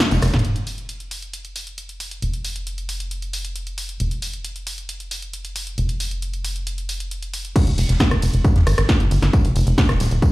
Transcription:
0.00 snare, closed hi-hat, high tom, ride, tambourine
0.11 F1, snare, closed hi-hat, high tom, tambourine
0.22 F1, cross-stick, snare, open hi-hat, ride, tambourine
0.33 F1, snare, closed hi-hat, mid tom
0.39 closed hi-hat
0.45 F1, closed hi-hat
0.56 closed hi-hat
0.67 open hi-hat
0.78 closed hi-hat
0.89 closed hi-hat
1.00 closed hi-hat
1.11 open hi-hat
1.22 closed hi-hat
1.33 closed hi-hat
1.45 closed hi-hat
1.56 open hi-hat
1.67 closed hi-hat
1.78 closed hi-hat
1.89 closed hi-hat
2.00 open hi-hat
2.11 closed hi-hat
2.22 F1, closed hi-hat
2.34 closed hi-hat
2.45 open hi-hat
2.56 closed hi-hat
2.67 closed hi-hat
2.78 closed hi-hat
2.89 open hi-hat
3.00 closed hi-hat
3.11 closed hi-hat
3.22 closed hi-hat
3.33 open hi-hat
3.45 closed hi-hat
3.56 closed hi-hat
3.67 closed hi-hat
3.78 open hi-hat
3.89 closed hi-hat
4.00 F1, closed hi-hat
4.11 closed hi-hat
4.22 open hi-hat
4.33 closed hi-hat
4.45 closed hi-hat
4.56 closed hi-hat
4.67 open hi-hat
4.78 closed hi-hat
4.89 closed hi-hat
5.00 closed hi-hat
5.11 open hi-hat
5.22 closed hi-hat
5.33 closed hi-hat
5.45 closed hi-hat
5.56 open hi-hat
5.67 closed hi-hat
5.78 F1, closed hi-hat
5.89 closed hi-hat
6.00 open hi-hat
6.11 closed hi-hat
6.22 closed hi-hat
6.34 closed hi-hat
6.45 open hi-hat
6.56 closed hi-hat
6.67 closed hi-hat
6.78 closed hi-hat
6.89 open hi-hat
7.00 closed hi-hat
7.11 closed hi-hat
7.22 closed hi-hat
7.34 open hi-hat
7.45 closed hi-hat
7.56 kick, closed hi-hat, crash, ride, tambourine
7.67 F1, closed hi-hat
7.78 F1, open hi-hat, ride
7.89 F1, snare, closed hi-hat
8.00 kick, snare, closed hi-hat, ride, tambourine
8.11 F1, cross-stick, closed hi-hat
8.22 F1, open hi-hat, ride, tambourine
8.33 F1, closed hi-hat
8.45 kick, closed hi-hat, ride, tambourine
8.55 F2, snare, closed hi-hat
8.67 G#1, cross-stick, open hi-hat, ride, tambourine
8.77 G#1, cross-stick, snare, closed hi-hat
8.89 kick, snare, closed hi-hat, ride, tambourine
9.00 G1, closed hi-hat
9.11 G1, open hi-hat, ride, tambourine
9.22 G1, snare, closed hi-hat
9.33 kick, closed hi-hat, ride, tambourine
9.45 F1, closed hi-hat
9.56 F1, open hi-hat, ride, tambourine
9.67 F1, closed hi-hat
9.78 kick, snare, closed hi-hat, ride, tambourine
9.89 D#1, cross-stick, snare, closed hi-hat
10.00 D#1, snare, open hi-hat, ride, tambourine
10.11 D#1, closed hi-hat
10.22 kick, closed hi-hat, ride, tambourine

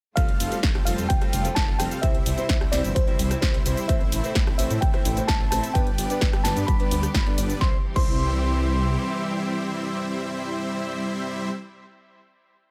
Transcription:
0.16 F1 C3 G3 A3 C4 F4 A4 F5, kick, closed hi-hat, cabasa
0.29 closed hi-hat
0.40 F1 G3 C4 F4 A4 F5, open hi-hat, cabasa
0.51 G3 C4 F4 A4, closed hi-hat, cabasa
0.63 F1, kick, snare, closed hi-hat, cabasa
0.75 G3 C4 F4 A4 G5, cross-stick, closed hi-hat
0.85 F1 G3 C4 F4 A4 F5, open hi-hat, cabasa
0.98 F2, closed hi-hat, cabasa
1.09 F1 G3 C4 F4 A4 F5 G5, kick, closed hi-hat, cabasa
1.21 G3 C4 F4 A4, cross-stick, closed hi-hat
1.33 F1 G3 C4 F4 A4 F5, open hi-hat, cabasa
1.44 G3 C4 F4 A4, closed hi-hat, cabasa
1.55 F1 A5, kick, snare, closed hi-hat, cabasa
1.68 G3 C4 F4 A4 F5
1.79 F1 C3 G3 C4 F4 A4 F5 G5, cross-stick, open hi-hat, cabasa
1.91 closed hi-hat, cabasa
2.02 C2 C3 E3 G3 C4 E4 C5 E5, kick, closed hi-hat, cabasa
2.15 closed hi-hat
2.26 C2 G3 C4 E4 C5 E5, open hi-hat, cabasa
2.37 C3 G3 C4 E4 C5, closed hi-hat, cabasa
2.49 C2, kick, snare, closed hi-hat, cabasa
2.61 G3 C4 E4 C5 G5, cross-stick, closed hi-hat
2.72 C2 C3 G3 C4 E4 C5 D5 E5, snare, open hi-hat, cabasa
2.84 G1, closed hi-hat, cabasa
2.95 C2 G3 C4 E4 C5 E5, kick, closed hi-hat, cabasa
3.07 C3 G3 C4 E4 C5, closed hi-hat
3.19 C2 G3 C4 E4 C5 E5, open hi-hat, cabasa
3.30 C3 G3 C4 E4 C5, cross-stick, closed hi-hat, cabasa
3.41 C2 C5, kick, snare, closed hi-hat, cabasa
3.54 G3 C4 E4 C5 E5, closed hi-hat
3.65 C2 G3 C4 E4 C5 E5, open hi-hat, cabasa
3.77 closed hi-hat, cabasa
3.88 A1 A2 E3 A3 C4 E4 C5 E5, kick, closed hi-hat, cabasa
4.01 closed hi-hat
4.12 A1 A3 C4 E4 C5 E5, open hi-hat, cabasa
4.23 A2 A3 C4 E4 C5, closed hi-hat, cabasa
4.35 A1, kick, snare, closed hi-hat, cabasa
4.47 A3 C4 E4 C5 G5, cross-stick, closed hi-hat
4.58 A1 A2 A3 C4 E4 C5 E5, open hi-hat, cabasa
4.70 A2, closed hi-hat, cabasa
4.81 A1 C4 E4 C5 G5, kick, closed hi-hat, cabasa
4.93 A2 A3 C4 E4 C5, cross-stick, closed hi-hat
5.05 A1 A3 C4 E4 C5 E5, open hi-hat, cabasa
5.16 A2 A3 C4 E4 C5, closed hi-hat, cabasa
5.28 A1 A5, kick, snare, closed hi-hat, cabasa
5.40 A3 C4 E4 C5 E5
5.51 A1 A3 C4 E4 C5 E5 A5, cross-stick, open hi-hat, cabasa
5.63 closed hi-hat, cabasa
5.74 G1 G2 D3 G3 B3 D4 G4 B4 D5 G5, kick, closed hi-hat, cabasa
5.87 closed hi-hat
5.98 G1 G3 B3 D4 B4 D5, open hi-hat, cabasa
6.09 G2 G3 B3 D4 B4, closed hi-hat, cabasa
6.21 G1, kick, snare, closed hi-hat, cabasa
6.33 G3 B3 D4 B4 E5, cross-stick, closed hi-hat
6.44 G1 G2 G3 B3 D4 B4 D5 A5, snare, open hi-hat, cabasa
6.56 G2, closed hi-hat, cabasa
6.67 G1 G3 B3 D4 D5 B5, kick, closed hi-hat, cabasa
6.79 G2 G3 B3 D4 B4, closed hi-hat
6.91 D2 G3 B3 D4 B4 D5, open hi-hat, cabasa
7.03 cross-stick, closed hi-hat, cabasa
7.14 G1, kick, snare, closed hi-hat, cabasa
7.26 G2 G3 B3 D4 A4 B4 D5, closed hi-hat
7.38 G1 G3 B3 D4 B4 D5, open hi-hat, cabasa
7.50 closed hi-hat, cabasa
7.59 C2 E3 G3 C4 E4 G4 C5 E5 C6, kick, snare
7.94 C2 G3 C4 E4 C5 E5 C6, kick, crash

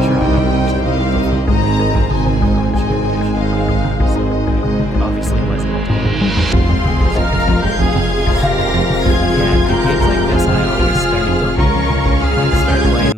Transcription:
Already playing: C2 C3 D#3 G3 C4 D#4 G#5
0.06 D#3 C4 G4 C5
0.21 C2 C3 G3 D#4 C5 D#5 G5, taiko
0.37 C4 G4 C5, taiko mid
0.53 G3 C4 D#4 C5 D#5
0.68 C3 C4 G4 C5
0.84 C2 C3 G3 D#4 C5 D#5 F5
1.00 C4 G4 C5
1.16 C3 G3 D#4 C5 D#5, taiko
1.32 G3 C4 G4 C5 D#5, taiko mid
1.47 G#1 G#2 D#3 G#3 C4 D#4 C5 D#5 A#5, taiko
1.63 C4 D#4 G#4 C5
1.79 G#3 D#4 G#4 A#4 C5 D#5 A#5
1.95 G#3 C4 G#4 C5, taiko
2.11 G#1 G#2 G#3 D#4 G#4 C5 D#5 G#5, taiko mid
2.27 C4 D#4 G#4 C5, taiko mid
2.42 G#3 D#4 C5 D#5, taiko
2.58 C4 G#4 C5
2.73 G#1 G#2 G#3 D#4 G#4 C5 D#5 G#5, taiko
2.89 C4 G#4 C5, taiko mid
3.05 G#3 D#4 G#4 C5 D#5
3.21 G#3 C4 G#4 C5
3.36 G#1 G#2 G#3 D#4 C5 D#5 F5
3.53 C4 G#4 C5
3.68 G#3 D#4 C5 D#5, taiko
3.84 C4 D#4 G#4 C5, taiko mid
4.00 G#1 G#2 G#3 D#4 C5 D#5, taiko, reverse cymbal
4.16 C4 D#4 G#4 C5
4.31 G#3 D#4 G#4 C5 D#5
4.47 G#3 C4 G#4 C5, taiko
4.63 G#1 G#2 G#3 D#4 G#4 C5 D#5, taiko mid
4.79 C4 D#4 G#4 C5, taiko mid
4.95 G#3 D#4 C5 D#5, taiko
5.10 C4 G#4 C5
5.26 G#1 G#2 G#3 D#4 C5 D#5, taiko
5.42 C4 G#4 C5, taiko mid
5.58 G#3 D#4 G#4 C5 D#5
5.74 G#3 C4 G#4 C5
5.89 G#1 G#2 G#3 D#4 C5 D#5, taiko low-mid
6.05 C4 G#4 C5, taiko low-mid
6.21 G#3 D#4 C5 D#5, taiko high
6.37 C4 D#4 G#4 C5, taiko low
6.52 F1 F2 C3 F3 G#3 C4 F4 F5 C6, taiko, sub drop
6.68 F2 G#3 C4
6.84 F1 F2 G#3 C4 G#4, taiko mid
6.99 F2 F3 F4, taiko
7.15 F1 F2 C4 F4 A#4 D#5 F6
7.31 F2 G#3 F4, taiko mid
7.46 F1 F2 F3 F4, taiko
7.62 F2 G#3 C4 G4 G6
7.78 F1 F2 F3 F4 G#4 G#6, taiko
7.93 F2 C4, taiko mid
8.10 G#4
8.25 F2 F3 F4, taiko
8.41 G4 A#4 F5 A#6, taiko mid
8.57 F2 G#3 F4
8.73 F1 F2 F3 F4
8.90 taiko mid
9.04 F1 F2 F3 F4 G#4 G#6, taiko
9.21 F2 G#3 C4
9.37 F1 F2 G#3 C4, taiko mid
9.52 F2 F3 F4, taiko
9.68 F1 F2 C4 F4 G4 A#4 G6
9.84 F2 G#3 F4, taiko mid
9.99 F1 F2 F3 F4, taiko
10.15 F2 G#3 C4
10.31 F1 F2 F3 F4 G#4 F6, taiko
10.48 F2 C4, taiko mid
10.63 G4
10.79 F2 F3 F4, taiko
10.95 G#4, taiko mid
11.11 F2 G#3 F4
11.27 F1 F2 F3 F4
11.42 taiko mid
11.58 C#2 G#2 C#3 G#3 C#4 F4 A#4 F5 A#5 C#6, taiko
11.74 C#2 F3 C#4
11.90 C#2 G#3, taiko mid
12.06 C#2 C#3 F4, taiko
12.22 C#2 C#4 F4 G#4 F6
12.37 C#2 G#3 C#4, taiko mid
12.53 C#2 C#3 F4, taiko
12.68 C#2 F3 C#4 G4 G6
12.84 C#2 C#3 F4 G#4 G#6, taiko
13.00 C#2 G#3 C#4, taiko mid

